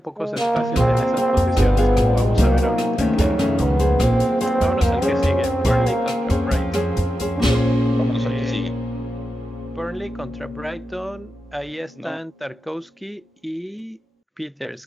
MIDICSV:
0, 0, Header, 1, 6, 480
1, 0, Start_track
1, 0, Key_signature, -5, "minor"
1, 0, Tempo, 405405
1, 900, Time_signature, 4, 2, 24, 8
1, 5700, Tempo, 426439
1, 7620, Tempo, 459418
1, 8580, Tempo, 475436
1, 15436, End_track
2, 0, Start_track
2, 0, Title_t, "Grand piano"
2, 0, Program_c, 0, 0
2, 869, Note_on_c, 0, 60, 45
2, 894, Note_on_c, 0, 65, 43
2, 919, Note_on_c, 0, 68, 43
2, 942, Note_on_c, 0, 72, 45
2, 1091, Control_c, 0, 64, 127
2, 1824, Note_off_c, 0, 60, 0
2, 1827, Note_on_c, 0, 62, 42
2, 1831, Note_off_c, 0, 65, 0
2, 1849, Note_on_c, 0, 65, 40
2, 1850, Note_off_c, 0, 68, 0
2, 1861, Note_off_c, 0, 72, 0
2, 1872, Control_c, 0, 64, 0
2, 1877, Note_on_c, 0, 68, 37
2, 1892, Note_on_c, 0, 71, 47
2, 2083, Control_c, 0, 64, 127
2, 2781, Note_on_c, 0, 63, 44
2, 2783, Note_off_c, 0, 62, 0
2, 2794, Note_off_c, 0, 65, 0
2, 2803, Note_on_c, 0, 66, 43
2, 2808, Note_off_c, 0, 68, 0
2, 2816, Note_off_c, 0, 71, 0
2, 2832, Note_on_c, 0, 70, 38
2, 2834, Control_c, 0, 64, 0
2, 2854, Note_on_c, 0, 72, 46
2, 3005, Control_c, 0, 64, 127
2, 3716, Note_off_c, 0, 63, 0
2, 3734, Note_on_c, 0, 63, 55
2, 3750, Note_off_c, 0, 66, 0
2, 3757, Note_on_c, 0, 68, 52
2, 3765, Note_off_c, 0, 70, 0
2, 3776, Note_off_c, 0, 72, 0
2, 3783, Note_on_c, 0, 69, 50
2, 3793, Control_c, 0, 64, 0
2, 3806, Note_on_c, 0, 73, 62
2, 4010, Control_c, 0, 64, 127
2, 4695, Note_off_c, 0, 63, 0
2, 4701, Note_on_c, 0, 58, 46
2, 4706, Note_off_c, 0, 68, 0
2, 4719, Note_off_c, 0, 69, 0
2, 4719, Note_on_c, 0, 65, 42
2, 4731, Note_off_c, 0, 73, 0
2, 4750, Note_on_c, 0, 68, 43
2, 4751, Control_c, 0, 64, 0
2, 4768, Note_on_c, 0, 72, 48
2, 4956, Control_c, 0, 64, 127
2, 8513, Note_on_c, 0, 61, 54
2, 8523, Note_off_c, 0, 58, 0
2, 8532, Note_off_c, 0, 65, 0
2, 8545, Note_off_c, 0, 68, 0
2, 8550, Note_on_c, 0, 65, 50
2, 8553, Note_off_c, 0, 72, 0
2, 8591, Note_on_c, 0, 68, 51
2, 8596, Control_c, 0, 64, 0
2, 8638, Note_on_c, 0, 72, 56
2, 8777, Control_c, 0, 64, 127
2, 12788, Note_off_c, 0, 61, 0
2, 12824, Note_off_c, 0, 65, 0
2, 12865, Note_off_c, 0, 68, 0
2, 12912, Note_off_c, 0, 72, 0
2, 14953, Control_c, 0, 64, 0
2, 15436, End_track
3, 0, Start_track
3, 0, Title_t, "Nylon-string guitar"
3, 0, Program_c, 1, 24
3, 898, Note_on_c, 1, 58, 50
3, 906, Note_on_c, 1, 68, 43
3, 911, Note_on_c, 1, 72, 56
3, 1343, Note_off_c, 1, 68, 0
3, 1343, Note_off_c, 1, 72, 0
3, 1386, Note_on_c, 1, 68, 48
3, 1393, Note_on_c, 1, 72, 54
3, 1836, Note_off_c, 1, 58, 0
3, 1843, Note_off_c, 1, 68, 0
3, 1847, Note_off_c, 1, 72, 0
3, 1862, Note_on_c, 1, 59, 51
3, 1864, Note_on_c, 1, 55, 46
3, 1866, Note_on_c, 1, 65, 45
3, 1875, Note_on_c, 1, 68, 46
3, 2061, Note_off_c, 1, 59, 0
3, 2065, Note_off_c, 1, 65, 0
3, 2066, Note_off_c, 1, 68, 0
3, 2102, Note_on_c, 1, 59, 59
3, 2109, Note_on_c, 1, 65, 59
3, 2111, Note_on_c, 1, 68, 63
3, 2782, Note_off_c, 1, 59, 0
3, 2783, Note_off_c, 1, 65, 0
3, 2786, Note_off_c, 1, 68, 0
3, 2797, Note_off_c, 1, 55, 0
3, 2819, Note_on_c, 1, 48, 49
3, 2821, Note_on_c, 1, 54, 48
3, 2824, Note_on_c, 1, 58, 48
3, 2828, Note_on_c, 1, 63, 53
3, 3500, Note_off_c, 1, 54, 0
3, 3501, Note_off_c, 1, 58, 0
3, 3504, Note_off_c, 1, 63, 0
3, 3533, Note_on_c, 1, 51, 58
3, 3539, Note_on_c, 1, 57, 61
3, 3541, Note_on_c, 1, 61, 62
3, 3754, Note_off_c, 1, 48, 0
3, 3772, Note_on_c, 1, 41, 47
3, 3976, Note_off_c, 1, 51, 0
3, 3978, Note_off_c, 1, 57, 0
3, 3980, Note_off_c, 1, 61, 0
3, 4005, Note_on_c, 1, 51, 55
3, 4016, Note_on_c, 1, 57, 55
3, 4016, Note_on_c, 1, 61, 58
3, 4453, Note_off_c, 1, 51, 0
3, 4455, Note_off_c, 1, 57, 0
3, 4457, Note_off_c, 1, 61, 0
3, 4495, Note_on_c, 1, 68, 52
3, 4500, Note_on_c, 1, 72, 59
3, 4709, Note_off_c, 1, 41, 0
3, 4727, Note_on_c, 1, 58, 48
3, 5177, Note_off_c, 1, 72, 0
3, 5178, Note_off_c, 1, 68, 0
3, 5217, Note_on_c, 1, 68, 50
3, 5225, Note_on_c, 1, 72, 62
3, 5671, Note_off_c, 1, 58, 0
3, 5696, Note_on_c, 1, 53, 50
3, 5896, Note_off_c, 1, 68, 0
3, 5900, Note_off_c, 1, 72, 0
3, 5931, Note_on_c, 1, 61, 52
3, 5936, Note_on_c, 1, 68, 58
3, 5944, Note_on_c, 1, 72, 60
3, 6602, Note_off_c, 1, 61, 0
3, 6604, Note_off_c, 1, 68, 0
3, 6606, Note_off_c, 1, 72, 0
3, 6615, Note_off_c, 1, 53, 0
3, 6640, Note_on_c, 1, 61, 52
3, 6641, Note_on_c, 1, 58, 49
3, 6644, Note_on_c, 1, 68, 44
3, 6650, Note_on_c, 1, 72, 53
3, 7330, Note_off_c, 1, 61, 0
3, 7333, Note_off_c, 1, 68, 0
3, 7336, Note_off_c, 1, 72, 0
3, 7371, Note_on_c, 1, 61, 58
3, 7378, Note_on_c, 1, 68, 54
3, 7380, Note_on_c, 1, 72, 58
3, 7595, Note_off_c, 1, 58, 0
3, 7622, Note_on_c, 1, 53, 47
3, 7818, Note_off_c, 1, 61, 0
3, 7819, Note_off_c, 1, 68, 0
3, 7821, Note_off_c, 1, 72, 0
3, 7849, Note_on_c, 1, 61, 56
3, 7854, Note_on_c, 1, 68, 59
3, 7860, Note_on_c, 1, 72, 63
3, 8294, Note_off_c, 1, 61, 0
3, 8295, Note_off_c, 1, 68, 0
3, 8296, Note_off_c, 1, 72, 0
3, 8336, Note_on_c, 1, 61, 47
3, 8340, Note_on_c, 1, 68, 50
3, 8345, Note_on_c, 1, 72, 54
3, 8535, Note_on_c, 1, 58, 57
3, 8557, Note_off_c, 1, 53, 0
3, 8584, Note_off_c, 1, 61, 0
3, 8596, Note_on_c, 1, 61, 56
3, 8633, Note_off_c, 1, 68, 0
3, 8645, Note_on_c, 1, 68, 58
3, 8677, Note_off_c, 1, 72, 0
3, 8689, Note_on_c, 1, 72, 58
3, 12850, Note_off_c, 1, 58, 0
3, 12909, Note_off_c, 1, 61, 0
3, 12959, Note_off_c, 1, 68, 0
3, 13003, Note_off_c, 1, 72, 0
3, 15436, End_track
4, 0, Start_track
4, 0, Title_t, "Trombone"
4, 0, Program_c, 2, 57
4, 206, Note_on_c, 2, 56, 70
4, 417, Note_off_c, 2, 56, 0
4, 451, Note_on_c, 2, 58, 88
4, 883, Note_off_c, 2, 58, 0
4, 928, Note_on_c, 2, 60, 96
4, 1361, Note_off_c, 2, 60, 0
4, 1402, Note_on_c, 2, 60, 84
4, 1883, Note_on_c, 2, 59, 73
4, 1901, Note_off_c, 2, 60, 0
4, 2111, Note_off_c, 2, 59, 0
4, 2133, Note_on_c, 2, 59, 75
4, 2563, Note_off_c, 2, 59, 0
4, 2616, Note_on_c, 2, 56, 69
4, 2859, Note_on_c, 2, 58, 78
4, 2877, Note_off_c, 2, 56, 0
4, 3079, Note_off_c, 2, 58, 0
4, 3090, Note_on_c, 2, 58, 76
4, 3521, Note_off_c, 2, 58, 0
4, 4035, Note_on_c, 2, 57, 66
4, 4269, Note_on_c, 2, 59, 86
4, 4286, Note_off_c, 2, 57, 0
4, 4760, Note_on_c, 2, 60, 86
4, 4777, Note_off_c, 2, 59, 0
4, 5225, Note_off_c, 2, 60, 0
4, 5232, Note_on_c, 2, 60, 91
4, 5720, Note_on_c, 2, 58, 81
4, 5737, Note_off_c, 2, 60, 0
4, 5960, Note_on_c, 2, 61, 94
4, 5977, Note_off_c, 2, 58, 0
4, 6428, Note_on_c, 2, 60, 80
4, 6445, Note_off_c, 2, 61, 0
4, 6653, Note_off_c, 2, 60, 0
4, 6671, Note_on_c, 2, 60, 92
4, 6904, Note_on_c, 2, 58, 78
4, 6921, Note_off_c, 2, 60, 0
4, 7382, Note_off_c, 2, 58, 0
4, 15436, End_track
5, 0, Start_track
5, 0, Title_t, "Upright bass"
5, 0, Program_c, 3, 32
5, 899, Note_on_c, 3, 34, 81
5, 1122, Note_off_c, 3, 34, 0
5, 1617, Note_on_c, 3, 41, 74
5, 1841, Note_off_c, 3, 41, 0
5, 1859, Note_on_c, 3, 31, 78
5, 2305, Note_off_c, 3, 31, 0
5, 2340, Note_on_c, 3, 33, 82
5, 2785, Note_off_c, 3, 33, 0
5, 2818, Note_on_c, 3, 36, 79
5, 3041, Note_off_c, 3, 36, 0
5, 3534, Note_on_c, 3, 39, 85
5, 3759, Note_off_c, 3, 39, 0
5, 3770, Note_on_c, 3, 41, 78
5, 4219, Note_off_c, 3, 41, 0
5, 4258, Note_on_c, 3, 37, 88
5, 4703, Note_off_c, 3, 37, 0
5, 4734, Note_on_c, 3, 34, 82
5, 4958, Note_off_c, 3, 34, 0
5, 5457, Note_on_c, 3, 41, 82
5, 5683, Note_off_c, 3, 41, 0
5, 5695, Note_on_c, 3, 41, 75
5, 6131, Note_off_c, 3, 41, 0
5, 6168, Note_on_c, 3, 41, 88
5, 6608, Note_off_c, 3, 41, 0
5, 6639, Note_on_c, 3, 34, 83
5, 6863, Note_off_c, 3, 34, 0
5, 7367, Note_on_c, 3, 41, 82
5, 7601, Note_off_c, 3, 41, 0
5, 7614, Note_on_c, 3, 41, 80
5, 8057, Note_off_c, 3, 41, 0
5, 8093, Note_on_c, 3, 41, 84
5, 8546, Note_off_c, 3, 41, 0
5, 8575, Note_on_c, 3, 34, 84
5, 12848, Note_off_c, 3, 34, 0
5, 15436, End_track
6, 0, Start_track
6, 0, Title_t, "Drums"
6, 423, Note_on_c, 9, 38, 40
6, 542, Note_off_c, 9, 38, 0
6, 666, Note_on_c, 9, 47, 53
6, 785, Note_off_c, 9, 47, 0
6, 898, Note_on_c, 9, 37, 52
6, 898, Note_on_c, 9, 42, 56
6, 901, Note_on_c, 9, 36, 54
6, 1016, Note_off_c, 9, 37, 0
6, 1016, Note_off_c, 9, 42, 0
6, 1019, Note_off_c, 9, 36, 0
6, 1145, Note_on_c, 9, 42, 38
6, 1263, Note_off_c, 9, 42, 0
6, 1383, Note_on_c, 9, 42, 40
6, 1501, Note_off_c, 9, 42, 0
6, 1619, Note_on_c, 9, 36, 21
6, 1622, Note_on_c, 9, 42, 43
6, 1737, Note_off_c, 9, 36, 0
6, 1741, Note_off_c, 9, 42, 0
6, 1855, Note_on_c, 9, 37, 53
6, 1855, Note_on_c, 9, 42, 58
6, 1857, Note_on_c, 9, 36, 53
6, 1973, Note_off_c, 9, 37, 0
6, 1973, Note_off_c, 9, 42, 0
6, 1975, Note_off_c, 9, 36, 0
6, 2097, Note_on_c, 9, 42, 42
6, 2215, Note_off_c, 9, 42, 0
6, 2330, Note_on_c, 9, 37, 52
6, 2330, Note_on_c, 9, 42, 37
6, 2448, Note_off_c, 9, 37, 0
6, 2448, Note_off_c, 9, 42, 0
6, 2573, Note_on_c, 9, 42, 40
6, 2574, Note_on_c, 9, 36, 21
6, 2692, Note_off_c, 9, 42, 0
6, 2693, Note_off_c, 9, 36, 0
6, 2814, Note_on_c, 9, 36, 53
6, 2814, Note_on_c, 9, 42, 60
6, 2932, Note_off_c, 9, 42, 0
6, 2933, Note_off_c, 9, 36, 0
6, 3051, Note_on_c, 9, 42, 42
6, 3169, Note_off_c, 9, 42, 0
6, 3296, Note_on_c, 9, 37, 59
6, 3296, Note_on_c, 9, 42, 40
6, 3414, Note_off_c, 9, 37, 0
6, 3414, Note_off_c, 9, 42, 0
6, 3532, Note_on_c, 9, 36, 23
6, 3532, Note_on_c, 9, 42, 41
6, 3650, Note_off_c, 9, 42, 0
6, 3651, Note_off_c, 9, 36, 0
6, 3771, Note_on_c, 9, 42, 52
6, 3772, Note_on_c, 9, 36, 53
6, 3889, Note_off_c, 9, 42, 0
6, 3891, Note_off_c, 9, 36, 0
6, 4016, Note_on_c, 9, 37, 52
6, 4016, Note_on_c, 9, 42, 37
6, 4134, Note_off_c, 9, 37, 0
6, 4134, Note_off_c, 9, 42, 0
6, 4246, Note_on_c, 9, 42, 37
6, 4364, Note_off_c, 9, 42, 0
6, 4491, Note_on_c, 9, 36, 21
6, 4493, Note_on_c, 9, 42, 38
6, 4609, Note_off_c, 9, 36, 0
6, 4611, Note_off_c, 9, 42, 0
6, 4732, Note_on_c, 9, 36, 53
6, 4734, Note_on_c, 9, 37, 57
6, 4734, Note_on_c, 9, 42, 51
6, 4851, Note_off_c, 9, 36, 0
6, 4853, Note_off_c, 9, 37, 0
6, 4853, Note_off_c, 9, 42, 0
6, 4974, Note_on_c, 9, 42, 39
6, 5092, Note_off_c, 9, 42, 0
6, 5217, Note_on_c, 9, 42, 43
6, 5335, Note_off_c, 9, 42, 0
6, 5456, Note_on_c, 9, 36, 21
6, 5460, Note_on_c, 9, 42, 40
6, 5574, Note_off_c, 9, 36, 0
6, 5579, Note_off_c, 9, 42, 0
6, 5697, Note_on_c, 9, 36, 55
6, 5697, Note_on_c, 9, 37, 57
6, 5697, Note_on_c, 9, 42, 52
6, 5809, Note_off_c, 9, 36, 0
6, 5810, Note_off_c, 9, 37, 0
6, 5810, Note_off_c, 9, 42, 0
6, 5932, Note_on_c, 9, 42, 41
6, 6045, Note_off_c, 9, 42, 0
6, 6164, Note_on_c, 9, 37, 46
6, 6164, Note_on_c, 9, 42, 39
6, 6276, Note_off_c, 9, 37, 0
6, 6276, Note_off_c, 9, 42, 0
6, 6400, Note_on_c, 9, 36, 21
6, 6400, Note_on_c, 9, 42, 42
6, 6512, Note_off_c, 9, 36, 0
6, 6512, Note_off_c, 9, 42, 0
6, 6637, Note_on_c, 9, 36, 58
6, 6637, Note_on_c, 9, 42, 56
6, 6749, Note_off_c, 9, 36, 0
6, 6749, Note_off_c, 9, 42, 0
6, 6880, Note_on_c, 9, 42, 44
6, 6993, Note_off_c, 9, 42, 0
6, 7121, Note_on_c, 9, 37, 62
6, 7121, Note_on_c, 9, 42, 45
6, 7233, Note_off_c, 9, 37, 0
6, 7233, Note_off_c, 9, 42, 0
6, 7367, Note_on_c, 9, 36, 21
6, 7371, Note_on_c, 9, 42, 41
6, 7479, Note_off_c, 9, 36, 0
6, 7484, Note_off_c, 9, 42, 0
6, 7612, Note_on_c, 9, 42, 54
6, 7614, Note_on_c, 9, 36, 52
6, 7717, Note_off_c, 9, 42, 0
6, 7719, Note_off_c, 9, 36, 0
6, 7845, Note_on_c, 9, 37, 49
6, 7845, Note_on_c, 9, 42, 37
6, 7950, Note_off_c, 9, 37, 0
6, 7950, Note_off_c, 9, 42, 0
6, 8087, Note_on_c, 9, 42, 35
6, 8191, Note_off_c, 9, 42, 0
6, 8327, Note_on_c, 9, 42, 39
6, 8328, Note_on_c, 9, 36, 20
6, 8431, Note_off_c, 9, 42, 0
6, 8432, Note_off_c, 9, 36, 0
6, 8575, Note_on_c, 9, 38, 62
6, 8575, Note_on_c, 9, 49, 49
6, 8576, Note_on_c, 9, 36, 63
6, 8676, Note_off_c, 9, 38, 0
6, 8676, Note_off_c, 9, 49, 0
6, 8677, Note_off_c, 9, 36, 0
6, 15436, End_track
0, 0, End_of_file